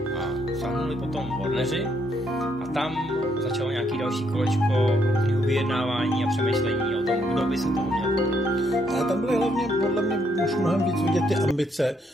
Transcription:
Already playing: double bass section C2, marimba D#4 C5
0.06 marimba G4
0.20 marimba F4 G5
0.48 marimba A#4
0.61 grand piano A#3, marimba C4
0.75 flute D#6
1.02 grand piano D#3
1.17 marimba G5
1.30 flute A#5
1.44 marimba F4 G4
1.58 marimba D#4 C5
1.72 marimba G4
1.85 marimba F4 G5
2.12 marimba A#4
2.27 grand piano A#3, marimba C4
2.40 flute D#6
2.69 grand piano D#3
2.81 marimba G5
2.95 flute A#5
3.09 marimba F4 G4
3.23 double bass section G#2, marimba D#4 C5
3.37 marimba G4
3.51 marimba F4 G5
3.78 marimba G#4
3.91 grand piano G#3, marimba C4
4.05 flute D#6
4.33 grand piano D#3, marimba C4
4.47 marimba G5
4.60 flute G#5
4.74 marimba F4 G4
4.88 marimba D#4 C5
5.02 marimba G4
5.15 marimba F4 G5
5.43 marimba G#4
5.57 grand piano G#3, marimba C4
5.70 flute D#6
5.98 grand piano D#3, marimba C4
6.12 marimba G5
6.25 flute G#5
6.39 marimba F4 G4
6.53 double bass section C2, marimba D#4 C5
6.67 marimba G4
6.80 marimba F4 G5
7.07 marimba A#4, flute F5
7.22 grand piano A#3, marimba C4
7.36 flute D#6
7.64 grand piano D#3, marimba C4
7.77 marimba G5
7.91 flute A#5
8.04 marimba F4 G4
8.18 marimba D#4 C5
8.33 marimba G4
8.45 marimba F4 G5
8.72 marimba A#4, flute F5
8.88 grand piano A#3, marimba C4
9.00 flute D#6
9.28 grand piano D#3, marimba C4
9.41 marimba G5
9.55 flute A#5
9.70 marimba F4 G4
9.83 double bass section G#2, marimba D#4 C5
9.97 marimba G4
10.10 marimba F4 G5
10.25 marimba G4
10.38 marimba G#4, flute F5
10.52 grand piano G#3, marimba C4
10.65 flute D#6
10.80 marimba F5
10.93 grand piano D#3, marimba C4
11.07 marimba G5
11.21 flute G#5
11.34 marimba F4 G4

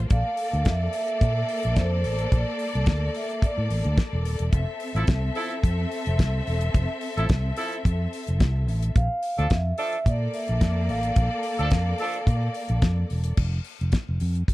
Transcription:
0.09 fingered electric bass A#1, string section A#3 A4 D5, vibraphone F5, kick, closed hi-hat
0.37 open hi-hat
0.53 fingered electric bass D2, closed hi-hat
0.65 fingered electric bass F2, vibraphone E5, kick, snare, closed hi-hat
0.93 vibraphone E5, open hi-hat
1.08 closed hi-hat
1.21 fingered electric bass A#2, kick, closed hi-hat
1.49 open hi-hat
1.63 fingered electric bass A#1, closed hi-hat
1.76 fingered electric bass F2, vibraphone C5, kick, snare, closed hi-hat
2.04 fingered electric bass A1, open hi-hat
2.18 closed hi-hat
2.32 fingered electric bass A#1, vibraphone D5, kick, closed hi-hat
2.59 open hi-hat
2.75 fingered electric bass C2, closed hi-hat
2.86 fingered electric bass D2, kick, snare, closed hi-hat
3.14 vibraphone E5, open hi-hat
3.30 closed hi-hat
3.42 vibraphone D5, kick, closed hi-hat
3.58 fingered electric bass A2
3.70 fingered electric bass A1, open hi-hat
3.84 fingered electric bass D2, closed hi-hat
3.98 kick, snare, closed hi-hat
4.13 fingered electric bass E1
4.25 fingered electric bass D#1, open hi-hat
4.39 fingered electric bass E1, closed hi-hat
4.53 fingered electric bass F1, string section C4 A4 E5, kick, closed hi-hat
4.80 open hi-hat
4.95 fingered electric bass A1, horn section F3 E4 A4, closed hi-hat
5.07 fingered electric bass C2, kick, snare, closed hi-hat
5.35 horn section F3 E4 A4, open hi-hat
5.51 closed hi-hat
5.64 fingered electric bass F2, kick, closed hi-hat
5.92 open hi-hat
6.06 fingered electric bass F1, closed hi-hat
6.19 fingered electric bass C2, kick, snare, closed hi-hat
6.47 fingered electric bass E1, open hi-hat
6.61 closed hi-hat
6.74 fingered electric bass F1, kick, closed hi-hat
7.01 open hi-hat
7.17 fingered electric bass A1, horn section F3 E4 A4, closed hi-hat
7.29 fingered electric bass C2, kick, snare, closed hi-hat
7.56 horn section F3 E4 A4, open hi-hat
7.72 closed hi-hat
7.85 fingered electric bass F2, kick, closed hi-hat
8.13 open hi-hat
8.27 fingered electric bass F1, closed hi-hat
8.40 fingered electric bass C2, kick, snare, closed hi-hat
8.68 fingered electric bass A1, open hi-hat
8.82 closed hi-hat
8.96 fingered electric bass A#1, vibraphone F5, kick, closed hi-hat
9.23 open hi-hat
9.38 fingered electric bass D2, horn section F3 D4 A4, closed hi-hat
9.50 fingered electric bass F2, vibraphone E5, kick, snare, closed hi-hat
9.78 horn section F3 D4 A4, vibraphone E5, open hi-hat
9.93 closed hi-hat
10.06 fingered electric bass A#2, string section A#3 A4 D5, vibraphone D5, kick, closed hi-hat
10.34 vibraphone E5, open hi-hat
10.48 fingered electric bass A#1, closed hi-hat
10.61 fingered electric bass F2, kick, snare, closed hi-hat
10.89 fingered electric bass A1, vibraphone F5, open hi-hat
11.03 closed hi-hat
11.16 fingered electric bass A#1, kick, closed hi-hat
11.43 open hi-hat
11.59 fingered electric bass D2, horn section F3 D4 A4, closed hi-hat
11.70 fingered electric bass F2, kick, snare, closed hi-hat
11.98 horn section F3 D4 A4, open hi-hat
12.14 closed hi-hat
12.27 fingered electric bass A#2, kick, closed hi-hat
12.54 open hi-hat
12.69 fingered electric bass A#1, closed hi-hat
12.82 fingered electric bass F2, kick, snare, closed hi-hat
13.10 fingered electric bass E1, open hi-hat
13.24 closed hi-hat
13.37 fingered electric bass F1, kick, crash
13.64 open hi-hat
13.81 fingered electric bass F1, closed hi-hat
13.92 kick, snare, closed hi-hat
14.09 fingered electric bass F1
14.20 fingered electric bass F2, open hi-hat
14.35 closed hi-hat
14.48 muted fingered electric bass stroke, kick, closed hi-hat

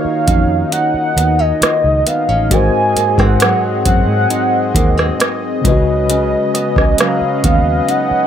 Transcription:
Already playing: tine electric piano D#3 A#3 D#4 F4 F#4 C#5, nylon-string guitar D#3 C#4 F4, analog synth pad D#4 C#5, soft synth lead F5
0.05 muted fingered electric bass stroke
0.27 fingered electric bass F2, nylon-string guitar C#4, kick, closed hi-hat
0.72 nylon-string guitar D#4, analog synth pad D#5, soft synth lead F#5, closed hi-hat
0.94 muted fingered electric bass stroke
1.17 fingered electric bass D#2, nylon-string guitar B3, closed hi-hat
1.39 nylon-string guitar C#4, soft synth lead D#5
1.61 nylon-string guitar F4, muted fingered electric bass stroke, cross-stick, closed hi-hat
1.84 fingered electric bass C#2
2.06 nylon-string guitar B3, soft synth lead F5, closed hi-hat
2.29 fingered electric bass A1, nylon-string guitar C#4
2.48 fingered electric bass G#1, tine electric piano G#2 G#3 F#4, nylon-string guitar G#2, analog synth pad C4 G#4, kick, closed hi-hat
2.52 tine electric piano A#4 C5, soft synth lead G#5
2.96 nylon-string guitar A#3, muted fingered electric bass stroke, closed hi-hat
3.18 fingered electric bass G#2, nylon-string guitar C4, soft synth lead F#5, kick, cross-stick
3.40 nylon-string guitar F#3, cross-stick, closed hi-hat
3.85 fingered electric bass F#2, nylon-string guitar C4, soft synth lead F#5, kick, closed hi-hat
4.08 fingered electric bass G#2
4.30 nylon-string guitar D#4, closed hi-hat
4.75 fingered electric bass D#2, nylon-string guitar A#3, kick, closed hi-hat
4.97 nylon-string guitar C4, cross-stick
5.20 nylon-string guitar D#4, cross-stick, closed hi-hat
5.62 fingered electric bass C#2, tine electric piano C#3 G#3 F4, nylon-string guitar C#3, analog synth pad C#4 B4, kick, closed hi-hat
5.67 tine electric piano B4 D#5
5.72 tine electric piano F#4
6.09 nylon-string guitar C#3, soft synth lead D#5, closed hi-hat
6.54 nylon-string guitar B3, synth pluck D#5, closed hi-hat
6.76 fingered electric bass C#2, kick, cross-stick
6.82 synth pluck G#5
6.98 nylon-string guitar F#3, soft synth lead F5, cross-stick, closed hi-hat
7.08 synth pluck A#5
7.21 muted fingered electric bass stroke
7.44 fingered electric bass D#2, nylon-string guitar B3, kick, closed hi-hat
7.89 nylon-string guitar D#4, soft synth lead F#5, closed hi-hat
8.11 muted fingered electric bass stroke

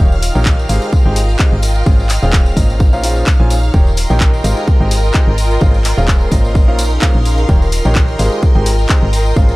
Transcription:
Already playing: string section D#4 C#5 F5, string machine F5 F6
0.00 fm bass D#1, grand piano D#3 D#4 G4 A#4 C#5 G5, string section F4
0.12 tambourine
0.19 string section D#5, open hi-hat, tambourine
0.31 grand piano D#3 D#4 G4 A#4 C#5 G5, string section A#4 G5
0.35 fm bass A#1, tambourine
0.45 kick, clap, tambourine
0.59 tambourine
0.69 fm bass G#1, grand piano G#3 D#4 G4 G#4 C5 F5, open hi-hat, tambourine
0.82 tambourine
0.93 kick, tambourine
1.05 fm bass G#1, grand piano G#3 D#4 G4 G#4 C5 G5
1.16 open hi-hat, tambourine
1.29 tambourine
1.39 grand piano D#4 G4 G#4 C5 G5, kick, clap, tambourine
1.52 fm bass G#1
1.63 open hi-hat, tambourine
1.75 tambourine
1.86 fm bass G#1, grand piano G#3 C#4 F4 G#4 C5 F5, kick, tambourine
2.00 tambourine
2.09 clap, open hi-hat, tambourine
2.23 fm bass D#1, grand piano G#3 C#4 F4 G#4 C5 F5, tambourine
2.33 kick, clap, tambourine
2.46 tambourine
2.57 fm bass G#1, grand piano A#2 C#4 F4 A#4 C5 D#5, kick, open hi-hat, tambourine
2.70 tambourine
2.80 string section D#4, kick, tambourine
2.90 fm bass A#1, grand piano A#2 C#4 F4 A#4 C5 F5, string section G#4, tambourine
3.03 grand piano A#2 C#4 F4 A#4 C5 F5, open hi-hat, tambourine
3.16 tambourine
3.23 string section C#5 F5, clap
3.27 kick, tambourine
3.40 fm bass A#1, grand piano A#2 C#4 F4 A#4 C5 G#5
3.50 open hi-hat, tambourine
3.63 tambourine
3.74 fm bass D#1, grand piano D#3 D#4 G4 A#4 C#5 G5, string section F4, string machine A#4 C6, kick, tambourine
3.87 tambourine
3.94 string section A#4, open hi-hat, tambourine
4.06 fm bass A#1, grand piano D#3 D#4 G4 A#4 C#5 G5, string section D#5 G5
4.11 tambourine
4.20 kick, clap, tambourine
4.34 tambourine
4.44 fm bass G#1, grand piano G#3 D#4 G4 G#4 C5 F5, open hi-hat, tambourine
4.57 tambourine
4.68 kick, tambourine
4.80 fm bass G#1, grand piano G#3 D#4 G4 G#4 C5 G5
4.91 open hi-hat, tambourine
5.04 tambourine
5.14 grand piano D#4 G4 G#4 C5 G5, kick, clap, tambourine
5.27 fm bass G#1
5.38 open hi-hat, tambourine
5.51 tambourine
5.61 fm bass G#1, grand piano G#3 C#4 F4 G#4 C5 F5, kick, tambourine
5.74 tambourine
5.84 clap, open hi-hat, tambourine
5.98 fm bass D#1, grand piano G#3 C#4 F4 G#4 C5 F5, tambourine
6.08 kick, clap, tambourine
6.21 tambourine
6.32 fm bass G#1, grand piano A#2 C#4 F4 A#4 C5 D#5, kick, open hi-hat, tambourine
6.45 tambourine
6.55 string section D#4, kick, tambourine
6.68 fm bass A#1, grand piano A#2 C#4 F4 A#4 C5 F5, string section C#4
6.79 open hi-hat, tambourine
6.90 tambourine
6.98 string section G#4 F5, clap, tambourine
7.02 grand piano A#2 C#4 F4 A#4 C5 F5, kick
7.15 fm bass A#1
7.25 open hi-hat, tambourine
7.38 tambourine
7.49 fm bass D#1, grand piano D#3 D#4 G4 A#4 C#5 G5, string section F4, kick, tambourine
7.62 tambourine
7.68 string section A#4
7.72 open hi-hat, tambourine
7.79 string section D#5 G5
7.85 fm bass A#1, grand piano D#3 D#4 G4 A#4 C#5 G5, tambourine
7.95 kick, clap, tambourine
8.08 tambourine
8.19 fm bass G#1, grand piano G#3 D#4 G4 G#4 C5 F5, open hi-hat, tambourine
8.32 tambourine
8.43 kick, tambourine
8.55 fm bass G#1, grand piano G#3 D#4 G4 G#4 C5 G5
8.66 open hi-hat, tambourine
8.79 tambourine
8.89 grand piano D#4 G4 G#4 C5 G5, kick, clap, tambourine
9.02 fm bass G#1
9.13 open hi-hat, tambourine
9.26 tambourine
9.36 fm bass G#1, grand piano G#3 C#4 F4 G#4 C5 F5, kick, tambourine
9.49 tambourine

